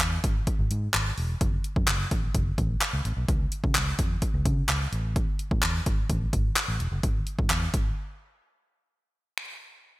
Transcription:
0.00 0.16 E2 loud
0.00 clap loud
0.00 closed hi-hat loud
0.24 0.40 G#1 medium
0.24 kick loud
0.24 closed hi-hat medium
0.47 kick medium
0.47 closed hi-hat loud
0.59 0.67 G#1 loud
0.71 0.87 G#2 loud
0.71 closed hi-hat medium
0.94 1.10 G#1 loud
0.94 clap loud
0.94 closed hi-hat loud
1.18 1.34 E1 medium
1.18 open hi-hat medium
1.41 1.57 F#1 loud
1.41 kick loud
1.41 closed hi-hat medium
1.64 closed hi-hat medium
1.76 1.84 F#2 loud
1.76 kick loud
1.88 2.04 F#1 loud
1.88 clap loud
1.88 closed hi-hat loud
2.11 2.27 A1 loud
2.11 kick loud
2.11 closed hi-hat medium
2.35 2.51 F#1 loud
2.35 kick loud
2.35 closed hi-hat loud
2.58 2.74 A1 loud
2.58 kick loud
2.58 closed hi-hat medium
2.81 clap loud
2.81 closed hi-hat loud
2.93 3.01 C#2 medium
3.05 3.13 A1 loud
3.05 closed hi-hat medium
3.17 3.25 B1 medium
3.28 3.45 C#2 loud
3.28 kick loud
3.28 closed hi-hat medium
3.52 closed hi-hat medium
3.64 3.77 C#3 medium
3.64 kick loud
3.75 3.91 C#2 medium
3.75 clap loud
3.75 closed hi-hat loud
3.99 4.15 F2 medium
3.99 kick loud
3.99 closed hi-hat medium
4.22 kick medium
4.22 closed hi-hat loud
4.34 4.42 C#2 loud
4.46 4.62 C#3 loud
4.46 kick loud
4.46 closed hi-hat medium
4.69 4.85 C#2 loud
4.69 clap loud
4.69 closed hi-hat loud
4.92 5.25 A1 loud
4.92 closed hi-hat medium
5.16 kick loud
5.16 closed hi-hat medium
5.39 closed hi-hat medium
5.51 5.59 A2 loud
5.51 kick loud
5.63 5.79 E2 loud
5.63 clap loud
5.63 closed hi-hat loud
5.86 6.02 G#1 medium
5.86 kick loud
5.86 closed hi-hat loud
6.10 6.26 A1 loud
6.10 kick medium
6.10 closed hi-hat loud
6.33 6.49 G#1 loud
6.33 kick loud
6.33 closed hi-hat medium
6.56 clap loud
6.56 closed hi-hat loud
6.68 6.76 A1 loud
6.80 6.88 E1 loud
6.80 closed hi-hat medium
6.92 7.00 F#1 medium
7.03 7.20 G#1 loud
7.03 kick loud
7.03 closed hi-hat medium
7.27 closed hi-hat medium
7.39 7.47 G#2 loud
7.39 kick loud
7.50 7.66 E2 loud
7.50 clap loud
7.50 closed hi-hat loud
7.74 7.90 G#1 medium
7.74 kick loud
7.74 closed hi-hat medium
9.38 finger snap loud

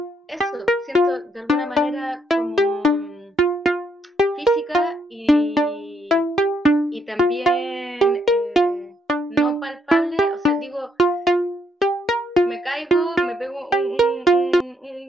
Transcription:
0.00 0.32 F4 medium
0.40 0.64 G4 medium
0.68 0.91 A#4 medium
0.95 1.18 F4 medium
1.50 1.73 D4 medium
1.77 2.23 D4 medium
2.31 2.54 E4 medium
2.58 2.81 G4 medium
2.85 3.08 D4 medium
3.39 3.62 F4 medium
3.66 4.12 F4 medium
4.19 4.43 G4 medium
4.47 4.70 A#4 medium
4.75 4.98 F4 medium
5.29 5.52 D4 medium
5.57 6.03 D4 medium
6.11 6.34 E4 medium
6.38 6.61 G4 medium
6.65 6.89 D4 medium
7.19 7.43 F4 medium
7.46 7.93 F4 medium
8.01 8.24 G4 medium
8.28 8.51 A#4 medium
8.56 8.79 F4 medium
9.10 9.33 D4 medium
9.37 9.84 D4 medium
9.91 10.15 E4 medium
10.19 10.42 G4 medium
10.45 10.69 D4 medium
11.00 11.23 F4 medium
11.27 11.74 F4 medium
11.82 12.05 G4 medium
12.09 12.32 A#4 medium
12.36 12.60 F4 medium
12.91 13.14 F4 medium
13.17 13.64 F4 medium
13.72 13.96 G4 medium
13.99 14.23 A#4 medium
14.27 14.50 F4 medium
14.53 14.61 F4 medium

